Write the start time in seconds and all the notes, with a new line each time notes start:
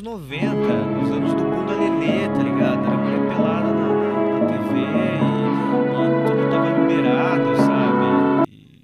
0.30 C#3 C#4
0.36 E4 G#4
0.41 C#2 C#3 E4 G#4, triangle
0.69 G#2
0.83 A4
0.97 C#4
1.23 E4 F#4 G#4
1.52 G#4
1.65 E4
1.79 E4
2.05 G#2 C#4 G#4
2.33 C#4
2.47 F#4
2.60 G#2
2.85 C#2 G#4
3.13 C#4
3.25 A4
3.38 G#2
3.62 E4 F#4 G#4
3.89 G#4
4.03 E4
4.16 E4
4.41 G#2 E4 G#4
4.69 C#4
4.82 C#4
4.94 G#2
5.03 C#3
5.07 B3
5.12 E4
5.17 C#2 B3 A4
5.21 C#3 A4
5.47 C#3
5.61 B4
5.72 B3
5.98 A3 E4
6.25 A4
6.38 C#4
6.52 E4
6.77 C#3 E4 B4
7.05 B3
7.32 C#3
7.58 C#2 F#4 A4
7.86 B3
8.00 A4
8.12 C#3
8.38 E4